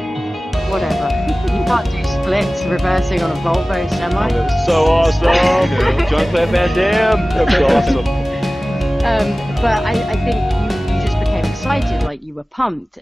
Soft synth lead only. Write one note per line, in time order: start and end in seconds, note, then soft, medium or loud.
0.00 0.30 D#4 medium
0.54 0.71 D#5 loud
0.72 0.93 D#5 medium
0.91 1.30 F5 medium
1.29 1.49 F#5 medium
1.48 1.85 F5 loud
2.03 2.39 C#5 medium
2.42 2.77 C#5 medium
2.79 3.32 C#5 medium
3.55 3.72 D#5 medium
3.74 3.82 D#5 loud
3.92 4.27 F5 loud
4.30 4.50 F#5 medium
4.49 4.69 F5 loud
4.68 4.89 F#5 loud
4.87 5.06 A#5 loud
5.06 6.14 G#5 loud
6.56 6.95 D#5 loud
6.94 7.32 F5 loud
7.30 7.49 F#5 loud
7.50 7.85 F5 loud
8.06 8.41 C#5 loud
8.43 8.78 C#5 medium
8.80 9.33 C#5 loud
9.50 9.57 F5 medium
9.56 9.93 D#5 loud
9.94 10.33 F5 loud
10.32 10.52 F#5 loud
10.50 10.70 F5 loud
10.68 10.89 F#5 loud
10.88 11.09 F5 loud
11.08 11.83 D#5 loud
12.01 12.10 A#3 medium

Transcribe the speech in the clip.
Whatever. you can't do splits reversing on a Volvo semi. Oh, that was so awesome. You know. Jean-Claude Van Damme. That was awesome. Um, but I, I think you, you just became excited, like you were pumped.